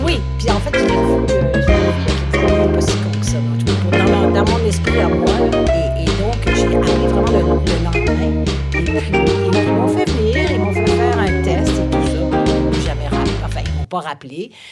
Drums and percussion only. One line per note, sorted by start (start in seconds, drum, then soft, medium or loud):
0.08 kick soft
0.08 ride medium
0.48 kick soft
0.48 snare medium
0.48 hi-hat pedal medium
0.48 ride medium
0.74 ride soft
0.88 kick soft
0.88 ride medium
1.28 hi-hat pedal medium
1.28 mid tom medium
1.41 mid tom medium
1.54 mid tom medium
1.68 kick medium
1.68 crash medium
2.08 kick soft
2.08 snare medium
2.08 hi-hat pedal medium
2.08 ride medium
2.34 ride medium
2.48 kick soft
2.48 ride medium
2.87 kick soft
2.87 snare medium
2.87 hi-hat pedal medium
2.87 ride medium
3.13 ride medium
3.27 kick soft
3.27 ride medium
3.67 kick soft
3.67 snare medium
3.67 hi-hat pedal medium
3.67 ride medium
3.93 ride medium
4.07 kick soft
4.07 ride medium
4.46 kick soft
4.46 snare medium
4.46 hi-hat pedal medium
4.46 ride medium
4.73 ride medium
4.86 kick soft
4.86 ride medium
5.27 kick soft
5.27 snare medium
5.27 hi-hat pedal medium
5.27 ride medium
5.52 ride medium
5.66 kick soft
5.66 ride medium
6.07 kick soft
6.07 snare medium
6.07 hi-hat pedal medium
6.07 ride medium
6.33 ride soft
6.47 kick soft
6.47 ride medium
6.87 kick soft
6.87 snare medium
6.87 hi-hat pedal medium
6.87 ride medium
7.27 kick soft
7.27 ride medium
7.67 kick soft
7.67 snare medium
7.67 hi-hat pedal medium
7.67 ride medium
7.93 ride soft
8.06 kick soft
8.06 ride medium
8.46 kick soft
8.46 snare medium
8.46 hi-hat pedal medium
8.46 ride medium
8.72 ride soft
8.86 kick soft
8.86 ride medium
9.26 kick soft
9.26 snare medium
9.26 hi-hat pedal medium
9.26 ride medium
9.53 snare medium
9.53 ride medium
10.06 kick soft
10.06 snare medium
10.06 hi-hat pedal medium
10.06 ride medium
10.33 ride soft
10.47 kick soft
10.47 ride medium
10.86 kick soft
10.86 snare medium
10.86 hi-hat pedal medium
10.86 ride medium
11.12 ride soft
11.26 kick soft
11.26 ride medium
11.66 kick soft
11.66 snare medium
11.66 hi-hat pedal soft
11.66 ride medium
11.92 ride soft
12.06 kick soft
12.06 ride medium
12.46 kick soft
12.46 snare medium
12.46 hi-hat pedal medium
12.46 ride medium
12.72 snare medium
12.86 kick soft
12.86 ride medium
13.12 snare soft
13.25 kick soft
13.25 snare medium
13.25 hi-hat pedal soft
13.25 ride medium
13.51 ride soft
13.65 kick soft
13.65 ride medium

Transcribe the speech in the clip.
Oui, puis en fait, je l'ai revu, euh, je l'ai revu il y a quelques années. Il n'était pas si con que ça, mais en tout cas, pour, dans, mon, dans, mon, esprit à moi. Là. Et, et donc, j'ai appelé vraiment le, le lendemain. Et puis, ils, m'ont fait venir, ils m'ont fait faire un test et tout ça, puis ils m'ont plus jamais rappelé, enfin, ils m'ont pas rappelé.